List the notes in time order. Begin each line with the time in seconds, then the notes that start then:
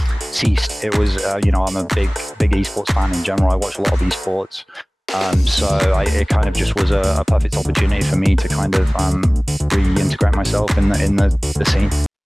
0.09 D2, closed hi-hat
0.21 D2, open hi-hat
0.33 closed hi-hat
0.45 D2, kick, closed hi-hat
0.58 cross-stick, open hi-hat
0.69 D2, open hi-hat
0.82 closed hi-hat
0.94 D2, kick, clap, closed hi-hat
1.06 closed hi-hat
1.18 D2, open hi-hat
1.31 closed hi-hat
1.43 D2, kick, closed hi-hat
1.55 closed hi-hat
1.67 D2, open hi-hat
1.80 D2, closed hi-hat
1.91 D2, kick, clap, closed hi-hat
2.04 D2, closed hi-hat
2.16 D2, cross-stick, open hi-hat
2.28 closed hi-hat
2.40 D2, kick, closed hi-hat
2.53 cross-stick, closed hi-hat
2.65 A1, open hi-hat
2.77 closed hi-hat
2.89 D2, kick, clap, closed hi-hat
3.02 closed hi-hat
3.13 D2, open hi-hat
3.26 closed hi-hat
3.38 D2, kick, closed hi-hat
3.50 closed hi-hat
3.62 D2, open hi-hat
3.75 D2, closed hi-hat
3.86 D2, kick, clap, closed hi-hat
3.99 D2, closed hi-hat
4.11 D2, cross-stick, open hi-hat
4.23 closed hi-hat
5.08 snare
5.21 snare
5.33 D2, kick, closed hi-hat, crash
5.45 closed hi-hat
5.57 D2, open hi-hat
5.70 D2, closed hi-hat
5.81 D2, kick, clap, closed hi-hat
5.94 D2, closed hi-hat
6.06 D2, cross-stick, open hi-hat
6.19 closed hi-hat
6.30 D2, kick, closed hi-hat
6.43 cross-stick, closed hi-hat
6.55 A1, open hi-hat
6.67 closed hi-hat
6.79 D2, kick, clap, closed hi-hat
6.92 closed hi-hat
7.04 D2, open hi-hat
7.16 closed hi-hat
7.28 D2, kick, closed hi-hat
7.41 closed hi-hat
7.52 D2, open hi-hat
7.65 D2, closed hi-hat
7.77 D2, kick, clap, closed hi-hat
7.89 D2, closed hi-hat
8.01 D2, open hi-hat
8.14 closed hi-hat
8.26 D2, kick, closed hi-hat
8.38 cross-stick, open hi-hat
8.50 D2, open hi-hat
8.63 closed hi-hat
8.74 D2, kick, clap, closed hi-hat
8.87 closed hi-hat
8.99 D2, open hi-hat
9.11 closed hi-hat
9.23 D2, kick, closed hi-hat
9.36 closed hi-hat
9.47 D2, open hi-hat
9.60 D2, closed hi-hat
9.72 D2, kick, clap, closed hi-hat
9.84 D2, closed hi-hat
9.96 D2, cross-stick, open hi-hat
10.09 closed hi-hat
10.21 D2, kick, closed hi-hat
10.33 cross-stick, closed hi-hat
10.45 A1, open hi-hat
10.58 closed hi-hat
10.69 D2, kick, clap, closed hi-hat
10.82 closed hi-hat
10.94 D2, open hi-hat
11.07 closed hi-hat
11.18 D2, kick, closed hi-hat
11.31 closed hi-hat
11.43 D2, open hi-hat
11.55 D2, closed hi-hat
11.67 D2, kick, clap, closed hi-hat
11.79 D2, closed hi-hat
11.91 D2, open hi-hat